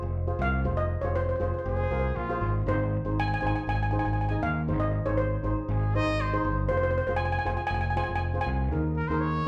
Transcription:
Already playing: F4 G#4 C5 G#5
0.02 F1
0.27 F4 G#4 C5
0.39 C2 F5
0.64 F1 F4 G#4 C5
0.77 D#5
1.01 F1 F4 G#4 C5 C#5
1.16 C5
1.20 C5
1.29 C5
1.36 F4 C5
1.40 F1 G#4 C5
1.54 C5
1.59 C5
1.66 F1 G#4 C5
1.76 C5
1.84 C5
1.91 C2 F4 G#4 A#4 C5
1.99 C5
2.16 A#1 F4
2.29 F4 G#4 C5
2.41 G#1
2.66 G#1 D#4 G#4 C5
3.05 G#1 D#4 G#4 C5
3.20 G#5
3.28 G#5
3.34 G#5
3.41 G#1 D#4 G#4 C5 G#5
3.47 G#5
3.56 G#5
3.67 G#1 G#5
3.75 G#5
3.83 G#5
3.91 D#4 G#4 C5 G#5
3.99 G#5
4.05 G#1 G#5
4.13 G#5
4.21 G#5
4.29 D#4 G#4 D#5 G#5
4.42 D#2 F5
4.68 G#1 D#4 G#4 C5
4.80 D#5
5.06 G#1 D#4 G#4 C5 C#5
5.17 C5
5.43 G#1 D#4 G#4 C5
5.69 G#1 G#4
5.95 D#4 G#4 C5 D#5
6.07 G#1
6.21 C5
6.33 D#4 G#4 C5
6.45 G1
6.69 F1 F4 G#4 C5
6.77 C5
6.83 C5
6.91 C5
6.98 C5
7.07 F1 F4 G#4 C5
7.16 G#5
7.25 G#5
7.32 G#5
7.39 G#5
7.45 F1 F4 G#4 C5 G#5
7.57 G#5
7.67 F1 G#5
7.74 G#5
7.81 G#5
7.90 G#5
7.96 F4 G#4 C5 G#5
8.04 G#5
8.09 F1
8.16 G#5
8.34 F4 G#4 C5
8.41 G#5
8.46 C2
8.71 D#2 D#4 G#4 A#4
8.96 A#4
9.08 D#2 D#4 G#4 A#4 C5
9.20 C#5

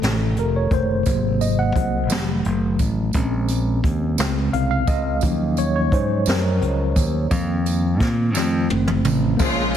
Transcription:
Already playing: C3 D#3 A3
0.02 A1, snare, closed hi-hat
0.36 F1 A#4, closed hi-hat
0.56 C#5
0.71 F#1 C3 D#3 A3 C5, kick, closed hi-hat
1.06 G#1 C3 F#3 A#3, kick, closed hi-hat, tambourine
1.41 D#5, closed hi-hat, tambourine
1.59 F#5
1.76 C2, kick, closed hi-hat
2.10 F1 D#3 F#3 A3, snare, closed hi-hat, tambourine
2.44 F#1, closed hi-hat
2.79 A1, kick, closed hi-hat, tambourine
3.13 A#1 G#3 C4 C#4, kick, closed hi-hat, tambourine
3.49 closed hi-hat, tambourine
3.84 D#2, kick, closed hi-hat
4.18 C#2 C#3 G#3 C4, snare, closed hi-hat, tambourine
4.53 C2 F5, closed hi-hat
4.71 F5
4.87 C#2 D#5, kick, closed hi-hat, tambourine
5.21 D#2 F3 F#3 C#4, kick, closed hi-hat, tambourine
5.57 C#5, closed hi-hat, tambourine
5.76 C#5
5.92 G#2 C5, kick, closed hi-hat
6.26 F#2 A#4, snare, closed hi-hat, tambourine
6.61 C#2, closed hi-hat
6.96 D#2, kick, closed hi-hat, tambourine
7.30 F2 D#3 A#3 C4, kick, closed hi-hat, tambourine
7.66 closed hi-hat, tambourine
8.00 A#2, kick, snare, closed hi-hat
8.35 F2 D#3 A3 C4, snare, tambourine
8.70 F#1, high tom
8.88 mid tom
9.05 A1, mid tom, tambourine
9.37 A#1 A#2 A#3 C#4 G#4 C5 F5, kick, crash, tambourine
9.43 G#3 C#4 F4
9.48 C#5

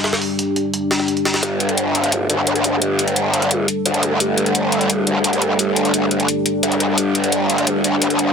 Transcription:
Already playing: G3 D4 G4
0.04 snare, closed hi-hat
0.13 snare, closed hi-hat
0.22 open hi-hat
0.39 closed hi-hat
0.56 closed hi-hat
0.74 closed hi-hat
0.91 snare, closed hi-hat
1.00 snare
1.08 closed hi-hat
1.17 closed hi-hat
1.25 snare, closed hi-hat
1.34 snare, closed hi-hat
1.43 G1 G3 D4 A4, closed hi-hat
1.60 closed hi-hat
1.69 closed hi-hat
1.77 closed hi-hat
1.95 closed hi-hat
2.04 closed hi-hat
2.12 closed hi-hat
2.29 D2, closed hi-hat
2.47 closed hi-hat
2.56 closed hi-hat
2.64 closed hi-hat
2.81 G1, closed hi-hat
2.99 closed hi-hat
3.08 closed hi-hat
3.16 closed hi-hat
3.34 closed hi-hat
3.42 closed hi-hat
3.51 closed hi-hat
3.68 closed hi-hat
3.86 D2, closed hi-hat
3.94 closed hi-hat
4.03 closed hi-hat
4.20 G1, closed hi-hat
4.38 closed hi-hat
4.46 closed hi-hat
4.55 closed hi-hat
4.72 closed hi-hat
4.81 closed hi-hat
4.90 closed hi-hat
5.07 D2, closed hi-hat
5.24 closed hi-hat
5.33 closed hi-hat
5.42 closed hi-hat
5.59 G1, closed hi-hat
5.76 closed hi-hat
5.85 closed hi-hat
5.94 A#1, closed hi-hat
6.11 G1, closed hi-hat
6.20 closed hi-hat
6.28 closed hi-hat
6.46 closed hi-hat
6.63 D2, closed hi-hat
6.72 closed hi-hat
6.80 closed hi-hat
6.98 G1 A#4, closed hi-hat
7.15 closed hi-hat
7.24 closed hi-hat
7.32 closed hi-hat
7.50 closed hi-hat
7.58 F#1, closed hi-hat
7.67 closed hi-hat
7.84 D2, closed hi-hat
8.02 closed hi-hat
8.10 closed hi-hat
8.19 closed hi-hat

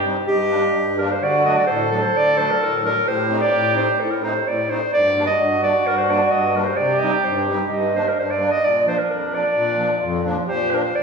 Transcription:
Already playing: G2 G4
0.04 G3 C4 D#4
0.28 G2 D#4 G4
0.50 G3 A#3 D4
0.75 G2 D4
0.98 G3 A#3 D4 A#4
1.12 C5
1.21 D3 F#4 D5
1.45 F#3 A3 D4 D#5
1.57 D5
1.67 A2 A4 C5
1.91 F#3 A3 D4 A4
2.02 C5
2.14 D3 D5
2.37 F#3 A3 D4 C5
2.51 A#4
2.61 A2 A#4
2.82 F#3 A3 D4 A#4
3.06 A2 G4 C5
3.29 A3 C4 D#4
3.41 D5
3.53 A2
3.75 A3 C4 D#4 C5
3.99 A2 A4
4.10 A#4
4.22 A3 C4 D#4 C5
4.47 A2 D5
4.69 A3 C4 D#4 C5
4.91 G2 F#4 D5
5.17 G3 A#3 D4
5.27 D#5
5.39 G2
5.62 G3 A#3 D4 D5
5.85 G2 A#4
5.97 C5
6.09 G3 A#3 D4 D5
6.31 G2 D#5
6.55 G3 A#3 D4 A#4
6.64 C5
6.76 C3 G4 D5
6.99 G3 C4 D#4 D#5
7.12 D5
7.25 G2 C5
7.47 G3 C4 D#4 G4
7.68 D#4
7.72 G2
7.95 G3 A#3 D4 C5
8.08 A#4
8.14 G2 D4
8.19 C5
8.30 D5
8.38 G3 A#3 D4
8.51 D#5
8.61 A#2 D4 D5
8.86 F3 A#3 D4 C5
8.98 A#4
9.10 F2 A#4
9.33 F3 A#3 D4 D5
9.55 A#2
9.77 F3 A#3 D4
10.00 F2 F4
10.23 F3 A#3 D4 F4
10.46 A#2 G4 C5
10.70 F3 A#3 D4 A#4
10.82 C5
10.93 F2 F4 D5

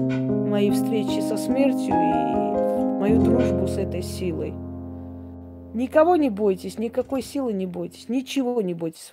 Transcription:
Already playing: C3
0.29 G#3
0.69 C4
1.08 D#4
1.49 C4
1.91 D#4 G#5
2.11 F5
2.33 G#3 D#5
2.54 C5
2.76 C4
3.08 F2
3.13 C3
3.18 G#3
3.23 F4
3.28 C5
3.34 D#5

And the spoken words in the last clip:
мои встречи со смертью и мою дружбу с этой силой. Никого не бойтесь, никакой силы не бойтесь, ничего не бойтесь